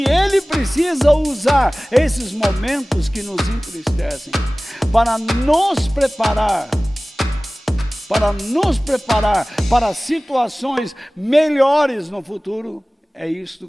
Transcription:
\new DrumStaff \with { instrumentName = "Drums" } \drummode { \time 4/4 \tempo 4 = 126 <hh bd>16 hh16 <hho cymr>16 hh16 <hc hh bd>16 hh16 <hho cymr>16 hh16 <hh bd>16 hh16 <hho cymr>16 hh16 <hc hh bd>16 hh16 <hho cymr>16 hh16 | <hh bd>16 hh16 <hho cymr>16 hh16 <hc hh bd>16 hh16 <hho cymr>16 hh16 <hh bd>16 hh16 <hho cymr>16 hh16 <hc hh bd>16 hh16 <hho cymr>16 hh16 | <hh bd>16 hh16 <hho cymr>16 hh16 <hc hh bd>16 hh16 <hho cymr>16 hh16 <hh bd>16 hh16 <hho cymr>16 hh16 <hc hh bd>16 hh16 <hho cymr>16 hh16 | <hh bd>16 hh16 <hho cymr>16 hh16 <hc hh bd>16 hh16 <hho cymr>16 hh16 <hh bd>16 hh16 <hho cymr>16 hh16 <hc hh bd>16 hh16 <hho cymr>16 hh16 |
<hh bd>16 <hc hh>16 <hho cymr>16 hh16 <hc hh bd>16 hh16 <hho cymr>16 hh16 <hh bd>16 hh16 <hho cymr>16 hh16 <hc hh bd>16 hh16 <hho cymr>16 hh16 | <cymc bd>4 r4 r8 ss8 r4 | r4 r4 r4 r4 | }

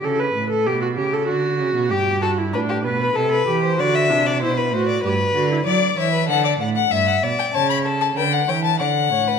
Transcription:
<<
  \new Staff \with { instrumentName = "Violin" } { \time 3/4 \key d \mixolydian \tempo 4 = 96 r2. | r2. | r2. | d''8 e''8 fis''16 d''8 fis''16 e''16 fis''8 g''16 |
a''16 b''8 a''16 g''16 fis''16 g''16 a''16 fis''4 | }
  \new Staff \with { instrumentName = "Violin" } { \time 3/4 \key d \mixolydian r2. | g'8 a'8 b'16 g'8 b'16 a'16 b'8 c''16 | d''16 e''8 d''16 c''16 b'16 c''16 d''16 b'4 | d''8 cis''16 b'16 a'8 fis''8 e''8 d''8 |
cis''8 a'8 b'8 cis''8 d''8 cis''16 b'16 | }
  \new Staff \with { instrumentName = "Viola" } { \time 3/4 \key d \mixolydian a'16 b'8 a'16 g'16 fis'16 g'16 a'16 fis'4 | g'8 fis'16 e'16 d'8 b'8 a'8 g'8 | fis'8 d'8 e'8 fis'8 g'8 fis'16 e'16 | r2. |
r2. | }
  \new Staff \with { instrumentName = "Cello" } { \clef bass \time 3/4 \key d \mixolydian cis8 a,8 b,8 cis8 d8 cis16 b,16 | g,4 a,8 b,8 c8 e8 | d8 c8 b,8 a,8 g,8 d8 | fis8 e8 d8 a,8 g,8 b,8 |
cis4 d8 e8 d8 a,8 | }
>>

